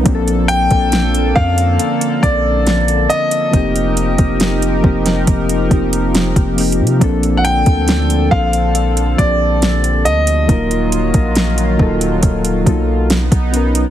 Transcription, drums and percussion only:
0.06 kick loud
0.06 closed hi-hat medium
0.28 closed hi-hat medium
0.49 closed hi-hat medium
0.71 kick medium
0.71 closed hi-hat soft
0.92 snare loud
0.92 closed hi-hat medium
1.15 closed hi-hat medium
1.36 kick loud
1.58 closed hi-hat medium
1.79 closed hi-hat medium
2.01 closed hi-hat medium
2.23 kick medium
2.23 closed hi-hat medium
2.67 snare loud
2.67 closed hi-hat medium
2.88 closed hi-hat medium
3.10 closed hi-hat medium
3.31 closed hi-hat medium
3.53 kick loud
3.53 closed hi-hat medium
3.76 closed hi-hat medium
3.97 closed hi-hat medium
4.18 kick medium
4.18 closed hi-hat soft
4.40 snare loud
4.40 closed hi-hat medium
4.62 closed hi-hat medium
4.84 kick medium
5.06 snare medium
5.06 closed hi-hat medium
5.27 kick medium
5.27 closed hi-hat medium
5.49 closed hi-hat medium
5.71 kick medium
5.71 closed hi-hat soft
5.93 closed hi-hat medium
6.15 snare loud
6.15 closed hi-hat medium
6.36 kick medium
6.36 closed hi-hat medium
6.58 closed hi-hat medium
6.58 open hi-hat medium
6.72 closed hi-hat medium
6.87 closed hi-hat soft
7.01 kick loud
7.01 closed hi-hat medium
7.23 closed hi-hat medium
7.45 closed hi-hat medium
7.66 kick medium
7.66 closed hi-hat medium
7.88 snare loud
7.88 closed hi-hat medium
8.10 closed hi-hat medium
8.32 kick medium
8.53 closed hi-hat medium
8.75 closed hi-hat medium
8.97 closed hi-hat medium
9.19 kick medium
9.19 closed hi-hat medium
9.62 snare loud
9.62 closed hi-hat medium
9.84 closed hi-hat medium
10.06 closed hi-hat medium
10.27 closed hi-hat medium
10.49 kick loud
10.49 closed hi-hat medium
10.71 closed hi-hat soft
10.92 closed hi-hat medium
11.14 kick medium
11.14 closed hi-hat medium
11.35 snare loud
11.35 closed hi-hat medium
11.58 closed hi-hat medium
11.79 kick loud
12.01 closed hi-hat medium
12.23 kick medium
12.23 closed hi-hat medium
12.45 closed hi-hat medium
12.66 kick medium
12.66 closed hi-hat medium
13.10 snare loud
13.10 closed hi-hat medium
13.32 kick medium
13.32 closed hi-hat medium
13.54 closed hi-hat medium
13.75 closed hi-hat medium

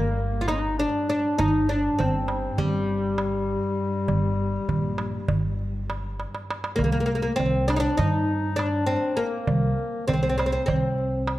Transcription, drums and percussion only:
0.19 darbuka ka soft
0.48 darbuka tek medium
0.94 darbuka ka soft
1.39 darbuka dum medium
2.00 darbuka dum medium
2.28 darbuka tek medium
2.58 darbuka dum medium
2.89 darbuka ka soft
3.18 darbuka tek medium
3.63 darbuka ka soft
4.08 darbuka dum medium
4.69 darbuka dum medium
4.98 darbuka tek medium
5.28 darbuka dum medium
5.59 darbuka ka soft
5.90 darbuka tek medium
6.20 darbuka tek soft
6.35 darbuka ka medium
6.51 darbuka tek medium
6.64 darbuka ka medium
6.79 darbuka dum medium
7.10 darbuka ka soft
7.40 darbuka dum medium
7.70 darbuka tek medium
7.99 darbuka dum medium
8.28 darbuka ka soft
8.59 darbuka tek medium
9.05 darbuka ka soft
9.47 darbuka dum medium
9.79 darbuka ka soft
10.09 darbuka dum medium
10.39 darbuka tek medium
10.68 darbuka dum medium
10.98 darbuka ka soft
11.27 darbuka tek medium

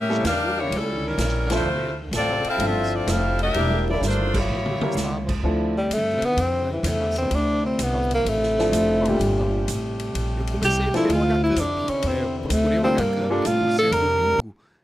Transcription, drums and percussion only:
0.25 snare medium
0.25 hi-hat pedal soft
0.25 ride medium
0.72 ride medium
1.18 snare medium
1.18 hi-hat pedal medium
1.18 ride medium
1.50 snare medium
1.50 ride medium
2.13 snare medium
2.13 hi-hat pedal medium
2.13 ride medium
2.45 ride soft
2.60 ride medium
3.08 snare medium
3.08 hi-hat pedal medium
3.08 ride medium
3.39 ride soft
3.54 ride medium
4.02 snare soft
4.02 hi-hat pedal medium
4.34 kick medium
4.34 crash medium
4.66 mid tom medium
4.81 mid tom medium
4.97 snare medium
4.97 hi-hat pedal medium
5.29 kick medium
5.29 crash medium
5.91 hi-hat pedal soft
5.91 ride medium
6.22 ride soft
6.37 ride medium
6.84 hi-hat pedal soft
6.84 ride medium
7.16 ride soft
7.31 ride medium
7.79 hi-hat pedal medium
7.79 ride medium
8.11 ride soft
8.26 ride medium
8.43 snare soft
8.59 snare soft
8.73 hi-hat pedal medium
8.73 ride medium
9.05 ride soft
9.21 ride medium
9.68 hi-hat pedal medium
9.68 ride medium
10.00 ride soft
10.15 ride medium
10.47 ride soft
10.62 hi-hat pedal medium
10.62 ride medium
10.94 snare soft
10.94 ride soft
11.10 ride medium
11.56 hi-hat pedal medium
11.56 ride medium
11.88 ride medium
12.03 ride medium
12.50 hi-hat pedal medium
12.50 ride medium
12.98 ride medium
13.45 hi-hat pedal medium
13.45 ride medium
13.92 ride medium

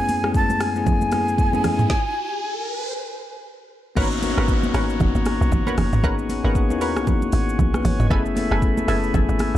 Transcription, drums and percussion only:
0.09 open hi-hat medium
0.09 high conga medium
0.09 shaker medium
0.24 cross-stick medium
0.34 kick medium
0.34 shaker medium
0.50 high conga medium
0.50 shaker medium
0.60 cross-stick loud
0.60 open hi-hat medium
0.60 shaker medium
0.76 shaker medium
0.86 kick loud
0.86 low conga medium
0.86 shaker medium
1.01 high conga medium
1.01 shaker soft
1.12 cross-stick medium
1.12 open hi-hat medium
1.12 high conga medium
1.12 shaker medium
1.28 shaker soft
1.38 kick loud
1.38 shaker medium
1.53 high conga medium
1.53 shaker medium
1.64 cross-stick medium
1.64 open hi-hat medium
1.64 low conga medium
1.64 shaker medium
1.79 mid tom loud
1.79 shaker medium
1.90 kick loud
1.90 snare medium
3.97 kick loud
3.97 crash loud
3.97 shaker medium
4.12 shaker medium
4.23 open hi-hat medium
4.23 high conga medium
4.23 shaker loud
4.38 cross-stick loud
4.48 kick medium
4.48 shaker medium
4.63 high conga medium
4.63 shaker medium
4.74 cross-stick loud
4.74 open hi-hat medium
4.74 shaker loud
4.90 shaker medium
5.00 kick loud
5.00 low conga medium
5.00 shaker medium
5.15 high conga medium
5.15 shaker soft
5.26 cross-stick medium
5.26 open hi-hat medium
5.26 high conga medium
5.26 shaker medium
5.42 shaker soft
5.52 kick loud
5.52 low conga medium
5.52 shaker medium
5.67 high conga medium
5.67 shaker medium
5.78 cross-stick loud
5.78 open hi-hat medium
5.78 high conga medium
5.78 low conga medium
5.78 shaker medium
5.93 mid tom loud
5.93 shaker medium
6.04 kick loud
6.04 shaker medium
6.19 shaker medium
6.29 open hi-hat medium
6.29 high conga medium
6.29 shaker loud
6.55 kick medium
6.55 shaker medium
6.70 high conga medium
6.70 shaker medium
6.81 open hi-hat medium
6.81 shaker medium
6.97 cross-stick loud
6.97 shaker medium
7.07 kick loud
7.07 low conga medium
7.07 shaker medium
7.22 high conga medium
7.22 shaker soft
7.32 open hi-hat medium
7.32 high conga medium
7.32 shaker medium
7.49 shaker soft
7.59 kick medium
7.59 low conga medium
7.59 shaker medium
7.74 cross-stick medium
7.74 high conga medium
7.74 shaker medium
7.85 open hi-hat medium
7.85 high conga medium
7.85 low conga medium
7.85 shaker medium
8.00 mid tom loud
8.00 shaker medium
8.11 kick loud
8.11 shaker medium
8.26 shaker medium
8.37 open hi-hat medium
8.37 high conga medium
8.37 shaker loud
8.52 cross-stick loud
8.62 kick medium
8.62 shaker medium
8.77 high conga medium
8.77 shaker medium
8.88 cross-stick loud
8.88 open hi-hat medium
8.88 shaker loud
9.03 shaker medium
9.14 kick loud
9.14 low conga medium
9.14 shaker medium
9.29 high conga medium
9.29 shaker soft
9.39 cross-stick medium
9.39 open hi-hat medium
9.39 high conga medium
9.39 shaker medium

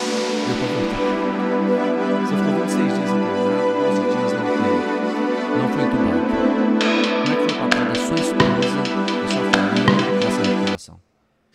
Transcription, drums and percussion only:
6.81 closed hi-hat medium
6.81 crash medium
7.04 closed hi-hat medium
7.26 closed hi-hat medium
7.49 closed hi-hat medium
7.71 finger snap loud
7.71 closed hi-hat medium
7.95 closed hi-hat medium
8.17 closed hi-hat medium
8.40 cross-stick medium
8.40 closed hi-hat medium
8.62 closed hi-hat medium
8.85 closed hi-hat medium
9.08 closed hi-hat medium
9.31 closed hi-hat medium
9.53 finger snap loud
9.53 closed hi-hat medium
9.76 closed hi-hat medium
9.88 cross-stick medium
9.99 closed hi-hat medium
10.22 closed hi-hat medium
10.44 closed hi-hat medium
10.67 closed hi-hat medium

